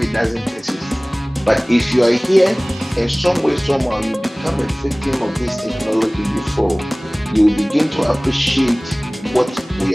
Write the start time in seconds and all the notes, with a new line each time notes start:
0.02 C#2 G#3, kick, closed hi-hat
0.13 B2, closed hi-hat, high conga
0.24 muted upright bass stroke, kick, closed hi-hat
0.36 G#1 B3
0.46 C#4, snare, closed hi-hat
0.59 closed hi-hat
0.68 E3, snare, clap, closed hi-hat
0.81 C#3, snare, high conga
0.90 C#2, snare, closed hi-hat, low conga
1.03 snare, closed hi-hat
1.13 C#2 C#3, kick, closed hi-hat
1.35 snare, closed hi-hat, high conga
1.47 G#1 C#3, closed hi-hat
1.58 E3, snare, clap, closed hi-hat
1.69 low conga
1.80 C#2 G#3, kick, closed hi-hat
1.92 B2, closed hi-hat, high conga
2.02 closed hi-hat, reverse cymbal
2.14 B3, snare
2.24 F#3, snare, closed hi-hat
2.36 snare, closed hi-hat
2.46 B2, snare, clap, closed hi-hat
2.58 E2 C#3, snare, closed hi-hat, high conga
2.69 F#2, snare, closed hi-hat
2.81 C#3, snare, closed hi-hat
2.91 C#2 C#3 C#4 E4 G#4, kick, closed hi-hat
3.13 closed hi-hat, high conga
3.25 G#1 C#3, closed hi-hat
3.36 E3, snare, clap, closed hi-hat
3.48 snare, low conga
3.58 C#2 G#3, kick, closed hi-hat
3.70 B2, closed hi-hat, high conga
3.80 kick, closed hi-hat
3.92 G#1 B3
4.02 C#4, closed hi-hat
4.14 C#5, closed hi-hat
4.25 E3, snare, clap, closed hi-hat
4.36 C#3, snare, high conga
4.46 C#2, snare, closed hi-hat, low conga
4.58 snare, closed hi-hat
4.69 C#2 C#3, kick, closed hi-hat
4.90 snare, closed hi-hat, high conga
5.03 G#1 C#3, closed hi-hat
5.13 E3, snare, clap, closed hi-hat
5.25 low conga
5.35 C#2 G#3, kick, closed hi-hat
5.47 B2 D#5, closed hi-hat, high conga
5.58 D#5, closed hi-hat
5.69 G#1 B3, snare
5.80 C#4, snare, closed hi-hat
5.92 snare, closed hi-hat
6.02 E3, snare, clap, closed hi-hat
6.13 C#3, kick, high conga
6.24 B1, snare, closed hi-hat
6.36 snare, closed hi-hat
6.46 C#2 C#3, kick, closed hi-hat
6.69 closed hi-hat, high conga
6.80 G#1 C#3, closed hi-hat
6.91 E3, snare, clap, closed hi-hat
7.02 snare, low conga
7.13 C#2 G#3, kick, closed hi-hat
7.25 B2, closed hi-hat, high conga
7.35 kick, closed hi-hat
7.47 G#1 B3
7.58 C#4, closed hi-hat
7.70 C#5, closed hi-hat
7.80 E3, snare, clap, closed hi-hat
7.92 C#3, snare, high conga
8.02 C#2, snare, closed hi-hat, low conga
8.14 snare, closed hi-hat
8.24 C#2 C#3, kick, closed hi-hat
8.46 snare, closed hi-hat, high conga
8.58 G#1 C#3, closed hi-hat
8.69 E3, snare, clap, closed hi-hat
8.81 low conga
8.91 C#2 G#3, kick, closed hi-hat
9.03 B2, closed hi-hat, high conga
9.13 closed hi-hat
9.25 G#1 B3, snare
9.35 E3, snare, closed hi-hat
9.47 snare, closed hi-hat
9.58 E3, snare, clap, closed hi-hat
9.70 F#3, kick, high conga
9.80 B1 C#3, snare, closed hi-hat